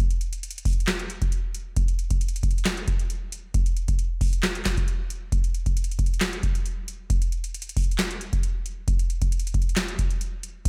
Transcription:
0.11 closed hi-hat
0.21 closed hi-hat
0.33 closed hi-hat
0.43 closed hi-hat
0.51 closed hi-hat
0.58 closed hi-hat
0.65 kick, closed hi-hat, open hi-hat
0.73 closed hi-hat
0.80 closed hi-hat
0.87 snare, clap, closed hi-hat
0.99 closed hi-hat
1.10 closed hi-hat
1.22 kick, closed hi-hat
1.32 closed hi-hat
1.54 closed hi-hat
1.76 kick, closed hi-hat
1.88 closed hi-hat
1.99 closed hi-hat
2.10 kick, closed hi-hat
2.21 closed hi-hat
2.28 closed hi-hat
2.36 closed hi-hat
2.43 kick, closed hi-hat
2.51 closed hi-hat
2.58 closed hi-hat
2.65 snare, clap, closed hi-hat
2.77 closed hi-hat
2.88 kick, closed hi-hat
2.99 closed hi-hat
3.10 closed hi-hat
3.32 closed hi-hat
3.54 kick, closed hi-hat
3.66 closed hi-hat
3.77 closed hi-hat
3.88 kick, closed hi-hat
3.99 closed hi-hat
4.21 kick, open hi-hat
4.33 closed hi-hat
4.43 snare, clap, closed hi-hat
4.55 closed hi-hat
4.65 kick, snare, clap, closed hi-hat
4.77 kick, closed hi-hat
4.88 closed hi-hat
5.10 closed hi-hat
5.32 kick, closed hi-hat
5.44 closed hi-hat
5.54 closed hi-hat
5.66 kick, closed hi-hat
5.77 closed hi-hat
5.84 closed hi-hat
5.92 closed hi-hat
5.99 kick, closed hi-hat
6.06 closed hi-hat
6.14 closed hi-hat
6.21 snare, clap, closed hi-hat
6.33 closed hi-hat
6.43 kick, closed hi-hat
6.55 closed hi-hat
6.66 closed hi-hat
6.88 closed hi-hat
7.10 kick, closed hi-hat
7.22 closed hi-hat
7.32 closed hi-hat
7.44 closed hi-hat
7.54 closed hi-hat
7.62 closed hi-hat
7.69 closed hi-hat
7.77 kick, closed hi-hat, open hi-hat
7.84 closed hi-hat
7.91 closed hi-hat
7.98 snare, clap, closed hi-hat
8.11 closed hi-hat
8.21 closed hi-hat
8.33 kick, closed hi-hat
8.43 closed hi-hat
8.66 closed hi-hat
8.88 kick, closed hi-hat
8.99 closed hi-hat
9.10 closed hi-hat
9.22 kick, closed hi-hat
9.32 closed hi-hat
9.39 closed hi-hat
9.47 closed hi-hat
9.54 kick, closed hi-hat
9.62 closed hi-hat
9.69 closed hi-hat
9.76 snare, clap, closed hi-hat
9.88 closed hi-hat
9.99 kick, closed hi-hat
10.11 closed hi-hat
10.21 closed hi-hat
10.43 closed hi-hat
10.65 kick, closed hi-hat

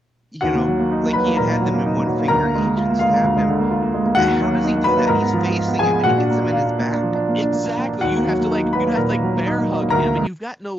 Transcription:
0.41 D#2 F#4 F#5
0.55 A#3
0.68 F#3
0.79 A#3
0.92 D#4
1.03 A#3
1.13 F#3 B4 B5
1.26 A#3
1.37 A#2 A#4 A#5
1.49 A#3
1.61 F#3
1.74 A#3
1.86 D#4
1.97 A#3
2.07 F#3
2.19 A#3
2.28 D2 A#4 A#5
2.43 A#3
2.55 G#3
2.66 A#3
2.77 F4
2.90 A#3
2.99 G#3 F4 F5
3.13 A#3
3.24 D2
3.37 G#3
3.48 D3
3.59 A#3
3.71 F4
3.82 A#3
3.94 G#3
4.06 A#3
4.15 D#2 F#4 F#5
4.30 A#3
4.41 F#3
4.52 A#3
4.64 D#4
4.76 A#3
4.84 F#3 B4 B5
4.97 A#3
5.07 G#2 A#4 A#5
5.22 B3
5.33 F3
5.45 B3
5.57 F4
5.68 B3
5.79 F3 G#4 G#5
5.94 B3
6.04 A#2 F#4 F#5
6.18 D4
6.30 A#3
6.42 D4
6.51 A#3 F4 F5
6.65 D4
6.78 A#3
6.91 D4
7.03 F3
7.15 D4
7.28 A#3
7.42 D4
7.52 A#3
7.65 D4
7.77 A#3
7.89 D4
8.01 D#2 F#4 F#5
8.16 A#3
8.28 F#3
8.39 A#3
8.51 D#4
8.64 A#3
8.73 F#3 B4 B5
8.87 A#3
8.96 A#2 A#4 A#5
9.10 A#3
9.23 F#3
9.35 A#3
9.47 D#4
9.58 A#3
9.70 F#3
9.82 A#3
9.90 D2 A#4 A#5
10.05 A#3
10.17 G#3

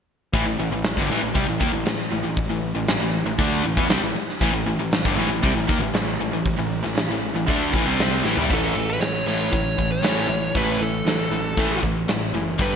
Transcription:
0.33 A1 A2 E3, kick, open hi-hat
0.46 A1 A2 E3
0.58 A1 A2 E3
0.71 A1 A2 E3
0.84 snare, open hi-hat
0.97 G1 G2 D3, kick
1.08 A1 A2 E3
1.22 A1 A2 E3
1.34 C2 C3 G3, kick, open hi-hat
1.47 A1 A2 E3
1.60 D#2 D#3 A#3, kick
1.72 A1 A2 E3
1.86 A1 A2 E3, snare, open hi-hat
2.12 A1 A2 E3
2.24 A1 A2 E3
2.37 kick, open hi-hat
2.50 A1 A2 E3
2.75 A1 A2 E3
2.88 A1 A2 E3, snare, open hi-hat
3.00 A1 A2 E3
3.25 A1 A2 E3
3.39 D2 D3 A3 D4, kick, open hi-hat
3.64 A1 A2 E3
3.77 E2 E3 B3, kick
3.89 C2 C3 G3, snare, open hi-hat
4.02 A1 A2 E3
4.15 muted picked electric bass stroke, muted overdriven electric guitar stroke
4.29 snare
4.41 A1 A2 E3, kick, open hi-hat
4.53 A1 A2 E3
4.66 A1 A2 E3
4.78 A1 A2 E3
4.92 snare, open hi-hat
5.05 G1 G2 D3, kick
5.16 A1 A2 E3
5.28 A1 A2 E3
5.43 C2 C3 G3, kick, open hi-hat
5.54 A1 A2 E3
5.68 D#2 D#3 A#3, kick
5.80 A1 A2 E3
5.93 A1 A2 E3, snare, open hi-hat
6.20 A1 A2 E3
6.33 A1 A2 E3
6.46 kick, open hi-hat
6.58 A1 A2 E3
6.84 A1 A2 E3, snare
6.97 A1 A2 E3, snare, open hi-hat
7.09 A1 A2 E3
7.35 A1 A2 E3
7.47 D2 D3 A3 D4, kick, open hi-hat
7.73 A1 A2 E3, kick
7.87 C2 C3 G3 C4
7.99 snare, open hi-hat
8.25 A1 A2 E3, snare
8.37 C2 C3 G3, floor tom
8.50 A1 A2 E3 A3 A4, kick, crash
8.75 A1 A2 E3, closed hi-hat
8.90 B4
9.01 A1 A2 E3 C#5, snare, closed hi-hat
9.26 A1 A2 E3 A3 C#5, closed hi-hat
9.52 A1 A2 E3 C#5, kick, closed hi-hat
9.78 A1 A2 E3, kick, closed hi-hat
9.92 C#5
10.02 A1 A2 E3 A3, snare, closed hi-hat
10.28 A1 A2 E3, closed hi-hat
10.55 A1 A2 E3 A3 B4, kick, closed hi-hat
10.79 A1 A2 E3 A4, closed hi-hat
11.05 A1 A2 E3, snare, closed hi-hat
11.30 A1 A2 E3, closed hi-hat
11.57 A1 A2 E3 A3, kick, closed hi-hat
11.82 A1 A2 E3, kick, closed hi-hat
12.07 A1 A2 E3, snare, closed hi-hat
12.33 F#1 A2 E3, closed hi-hat
12.58 G1 G2 D3 G3 B4, kick, closed hi-hat

